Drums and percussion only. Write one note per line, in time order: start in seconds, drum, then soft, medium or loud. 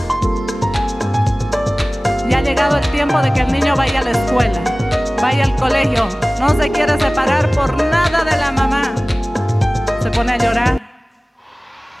0.10 shaker medium
0.22 kick loud
0.22 shaker medium
0.36 shaker medium
0.49 cross-stick loud
0.49 shaker loud
0.62 shaker medium
0.75 kick loud
0.75 clap medium
0.75 shaker medium
0.88 shaker medium
1.01 cross-stick medium
1.01 shaker medium
1.14 mid tom medium
1.14 shaker medium
1.27 kick loud
1.27 shaker medium
1.40 shaker medium
1.52 cross-stick loud
1.52 shaker medium
1.66 shaker medium
1.79 kick loud
1.79 clap loud
1.79 shaker medium
1.93 shaker medium
2.05 cross-stick loud
2.05 open hi-hat medium
2.05 shaker loud
2.19 shaker medium
2.31 kick loud
2.31 shaker medium
2.45 shaker medium
2.57 cross-stick medium
2.57 shaker loud
2.71 shaker medium
2.83 kick loud
2.83 clap medium
2.83 shaker medium
2.97 shaker medium
3.09 cross-stick medium
3.09 shaker medium
3.23 mid tom loud
3.23 shaker medium
3.35 kick loud
3.35 shaker medium
3.49 shaker medium
3.61 cross-stick loud
3.61 shaker medium
3.75 shaker medium
3.88 kick loud
3.88 clap loud
3.88 shaker medium
4.01 cross-stick loud
4.01 shaker medium
4.14 cross-stick loud
4.14 open hi-hat medium
4.14 shaker loud
4.27 shaker medium
4.40 kick loud
4.40 shaker medium
4.54 shaker medium
4.66 cross-stick medium
4.66 shaker loud
4.79 shaker medium
4.92 kick loud
4.92 clap medium
4.92 shaker medium
5.06 shaker medium
5.18 cross-stick medium
5.18 shaker medium
5.32 mid tom loud
5.32 shaker medium
5.44 kick loud
5.44 shaker medium
5.58 shaker medium
5.70 cross-stick loud
5.70 shaker medium
5.84 shaker medium
5.96 kick loud
5.96 clap loud
5.96 shaker medium
6.10 shaker medium
6.22 cross-stick loud
6.22 open hi-hat medium
6.22 shaker loud
6.36 shaker medium
6.49 kick loud
6.49 shaker medium
6.62 shaker medium
6.75 cross-stick medium
6.75 shaker loud
6.88 shaker medium
7.01 kick loud
7.01 clap loud
7.01 shaker medium
7.14 shaker medium
7.27 cross-stick medium
7.27 shaker medium
7.40 mid tom loud
7.40 shaker medium
7.53 kick loud
7.53 shaker medium
7.66 shaker medium
7.79 cross-stick loud
7.79 shaker medium
7.92 shaker medium
8.05 kick loud
8.05 clap loud
8.05 shaker medium
8.19 cross-stick loud
8.19 shaker medium
8.31 cross-stick medium
8.31 open hi-hat medium
8.31 shaker loud
8.45 shaker medium
8.57 kick loud
8.57 shaker medium
8.71 shaker medium
8.83 cross-stick medium
8.83 shaker medium
8.97 shaker medium
9.09 kick loud
9.09 clap medium
9.09 shaker medium
9.23 shaker medium
9.36 cross-stick medium
9.36 shaker medium
9.49 mid tom loud
9.49 shaker medium
9.61 kick loud
9.61 shaker medium
9.75 shaker medium
9.87 cross-stick loud
9.87 shaker medium
10.01 shaker medium
10.14 kick loud
10.14 clap loud
10.14 shaker medium
10.28 shaker medium
10.40 cross-stick medium
10.40 open hi-hat medium
10.40 shaker loud
10.53 shaker medium
10.66 kick loud
10.66 shaker medium